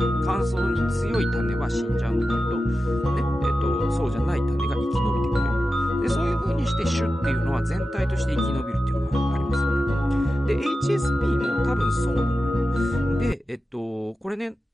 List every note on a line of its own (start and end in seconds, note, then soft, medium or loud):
0.00 0.30 B1 medium
0.00 0.37 B2 medium
0.00 0.38 D#3 medium
0.00 0.36 A#3 medium
0.00 0.36 D#4 medium
0.00 0.37 F4 medium
0.00 0.38 A#4 medium
0.00 0.59 D#6 loud
0.37 0.68 B1 medium
0.37 0.56 A#3 medium
0.37 0.56 D#4 medium
0.37 0.56 F4 medium
0.37 0.55 A#4 medium
0.56 0.75 A#3 soft
0.56 0.75 D#4 soft
0.56 0.75 F4 medium
0.56 0.76 A#4 soft
0.56 1.10 F6 medium
0.75 1.06 F#1 medium
0.75 1.13 B2 medium
0.75 1.14 D#3 medium
0.75 1.12 A#3 medium
0.75 1.13 D#4 medium
0.75 1.14 F4 medium
0.75 1.14 A#4 medium
1.13 1.74 A#1 medium
1.13 1.33 A#3 medium
1.13 1.33 D#4 medium
1.13 1.33 F4 medium
1.13 1.31 A#4 medium
1.13 2.24 F#6 medium
1.33 1.72 A#3 soft
1.33 1.71 D#4 soft
1.33 1.70 F4 soft
1.33 1.70 A#4 soft
1.71 1.88 A#3 soft
1.71 1.89 D#4 soft
1.71 1.90 F4 soft
1.71 1.90 A#4 medium
1.89 2.50 B1 medium
1.89 2.09 A#3 soft
1.89 2.09 D#4 medium
1.89 2.08 F4 medium
1.89 2.07 A#4 medium
2.09 2.27 A#3 soft
2.09 2.28 D#4 soft
2.09 2.28 F4 medium
2.09 2.28 A#4 medium
2.22 2.28 F6 medium
2.28 2.47 B2 medium
2.28 2.47 D#3 medium
2.28 2.47 A#3 medium
2.28 2.47 D#4 medium
2.28 2.46 F4 medium
2.28 2.46 A#4 medium
2.28 3.01 D#6 medium
2.47 2.86 A#3 soft
2.47 2.85 D#4 soft
2.47 2.84 F4 soft
2.47 2.84 A#4 medium
2.65 2.96 B1 medium
2.85 3.03 A#3 soft
2.85 3.04 D#4 soft
2.85 3.03 F4 soft
2.85 3.04 A#4 soft
3.03 3.34 C#2 medium
3.03 3.41 C#3 medium
3.03 3.42 F3 medium
3.03 3.39 G#3 medium
3.03 3.40 C#4 medium
3.03 3.41 F4 medium
3.03 3.42 B4 medium
3.03 3.40 C#6 medium
3.40 3.72 C#2 medium
3.40 3.60 G#3 medium
3.40 3.60 C#4 medium
3.40 3.59 F4 medium
3.40 3.58 B4 medium
3.40 4.53 D#6 medium
3.60 3.78 G#3 soft
3.60 3.79 C#4 soft
3.60 3.79 F4 soft
3.60 3.79 B4 soft
3.79 4.10 G#1 medium
3.79 4.17 C#3 medium
3.79 4.18 F3 medium
3.79 4.16 G#3 medium
3.79 4.16 C#4 medium
3.79 4.17 F4 medium
3.79 4.18 B4 medium
4.17 4.79 C#2 medium
4.17 4.36 G#3 medium
4.17 4.36 C#4 medium
4.17 4.36 F4 medium
4.17 4.35 B4 medium
4.36 4.75 G#3 soft
4.36 4.75 C#4 soft
4.36 4.74 F4 soft
4.36 4.74 B4 soft
4.60 4.97 C#6 medium
4.75 4.92 G#3 soft
4.75 4.93 C#4 soft
4.75 4.94 F4 soft
4.75 4.94 B4 medium
4.93 5.24 B1 medium
4.93 5.12 G#3 soft
4.93 5.13 C#4 medium
4.93 5.12 F4 soft
4.93 5.11 B4 medium
4.93 5.34 B5 medium
5.13 5.31 G#3 soft
5.13 5.31 C#4 soft
5.13 5.31 F4 soft
5.13 5.32 B4 medium
5.31 5.69 A#1 medium
5.31 5.51 C#3 medium
5.31 5.51 F3 medium
5.31 5.51 G#3 medium
5.31 5.50 C#4 medium
5.31 5.49 F4 medium
5.31 5.49 B4 medium
5.35 5.73 F6 loud
5.50 5.89 G#3 soft
5.50 5.88 C#4 soft
5.50 5.88 F4 soft
5.50 5.87 B4 soft
5.69 6.00 F#1 medium
5.69 5.89 D#6 medium
5.88 6.07 G#3 soft
5.88 6.08 C#4 soft
5.88 6.08 F4 soft
5.88 6.08 B4 soft
6.07 6.38 A1 medium
6.07 6.45 A3 medium
6.07 6.44 B3 medium
6.07 6.45 E4 medium
6.07 6.46 G#4 medium
6.07 6.46 C#5 medium
6.07 6.68 D#6 medium
6.45 6.76 A1 medium
6.45 6.65 B3 medium
6.45 6.65 E4 medium
6.45 6.64 G#4 medium
6.45 6.63 C#5 medium
6.64 6.83 E4 soft
6.64 6.83 G#4 soft
6.64 6.84 C#5 soft
6.64 7.19 E6 medium
6.83 7.14 E2 medium
6.83 7.22 A3 medium
6.83 7.20 B3 medium
6.83 7.21 E4 medium
6.83 7.22 G#4 medium
6.83 7.22 C#5 medium
7.21 7.83 A1 medium
7.21 7.41 B3 medium
7.21 7.41 E4 medium
7.21 7.40 G#4 medium
7.21 7.39 C#5 medium
7.21 8.33 F#6 loud
7.40 7.79 E4 soft
7.40 7.78 G#4 soft
7.40 7.77 C#5 soft
7.78 7.97 E4 soft
7.78 7.98 G#4 soft
7.78 7.98 C#5 soft
7.97 8.59 B1 medium
7.97 8.16 B3 soft
7.97 8.17 E4 medium
7.97 8.17 G#4 medium
7.97 8.16 C#5 medium
8.17 8.34 E4 soft
8.17 8.35 G#4 medium
8.17 8.35 C#5 medium
8.35 8.55 A3 medium
8.35 8.55 B3 medium
8.35 8.55 E4 medium
8.35 8.54 G#4 medium
8.35 8.53 C#5 medium
8.35 9.15 D#6 medium
8.54 8.94 E4 soft
8.54 8.93 G#4 soft
8.54 8.91 C#5 soft
8.74 9.04 B1 medium
8.93 9.12 E4 soft
8.93 9.12 G#4 soft
8.93 9.12 C#5 soft
9.11 9.42 C#2 medium
9.11 9.50 C#3 medium
9.11 9.50 F3 medium
9.11 9.48 G#3 medium
9.11 9.49 C#4 medium
9.11 9.49 F4 medium
9.11 9.50 B4 medium
9.11 9.52 C#6 medium
9.49 9.80 C#2 medium
9.49 9.69 G#3 medium
9.49 9.69 C#4 medium
9.49 9.67 F4 medium
9.49 9.67 B4 medium
9.53 10.69 F6 loud
9.68 9.86 G#3 soft
9.68 9.87 C#4 soft
9.68 9.87 F4 soft
9.68 9.87 B4 soft
9.87 10.18 G#1 medium
9.87 10.26 C#3 medium
9.87 10.26 F3 medium
9.87 10.24 G#3 medium
9.87 10.24 C#4 medium
9.87 10.25 F4 medium
9.87 10.26 B4 medium
10.25 10.56 C#2 medium
10.25 10.44 G#3 medium
10.25 10.45 C#4 medium
10.25 10.45 F4 medium
10.25 10.44 B4 medium
10.45 10.83 G#3 soft
10.45 10.82 C#4 soft
10.45 10.82 F4 soft
10.45 10.81 B4 medium
10.66 10.83 D#6 medium
10.82 10.98 C#3 medium
10.82 11.00 G#3 soft
10.82 11.01 C#4 soft
10.82 11.02 F4 soft
10.82 11.02 B4 soft
11.01 11.17 C#2 medium
11.01 11.20 G#3 medium
11.01 11.20 C#4 medium
11.01 11.20 F4 medium
11.01 11.19 B4 medium
11.01 11.42 F6 medium
11.20 11.36 C#2 medium
11.20 11.38 G#3 soft
11.20 11.38 C#4 soft
11.20 11.39 F4 soft
11.20 11.39 B4 medium
11.38 11.58 C#3 medium
11.38 11.58 F3 medium
11.38 11.59 G#3 medium
11.38 11.58 C#4 medium
11.38 11.57 F4 medium
11.38 11.57 B4 medium
11.44 11.81 F6 medium
11.58 11.73 B1 medium
11.58 11.97 G#3 soft
11.58 11.96 C#4 soft
11.58 11.96 F4 soft
11.58 11.95 B4 medium
11.77 11.93 G#1 medium
11.77 12.16 D#6 medium
11.96 12.12 A#1 medium
11.96 12.15 G#3 soft
11.96 12.14 C#4 soft
11.96 12.15 F4 soft
11.96 12.16 B4 soft
12.15 12.46 B1 medium
12.15 12.53 B2 medium
12.15 12.54 D#3 medium
12.15 12.52 A#3 medium
12.15 12.53 C#4 medium
12.15 12.53 F4 medium
12.15 12.54 A#4 medium
12.15 12.75 D#6 medium
12.53 12.84 B1 medium
12.53 12.73 A#3 medium
12.53 12.72 C#4 medium
12.53 12.72 F4 medium
12.53 12.71 A#4 medium
12.72 12.90 A#3 soft
12.72 12.91 C#4 soft
12.72 12.91 F4 soft
12.72 12.92 A#4 soft
12.72 13.32 F6 medium
12.91 13.30 F#1 medium
12.91 13.29 B2 medium
12.91 13.30 D#3 medium
12.91 13.28 A#3 medium
12.91 13.29 C#4 medium
12.91 13.30 F4 medium
12.91 13.30 A#4 medium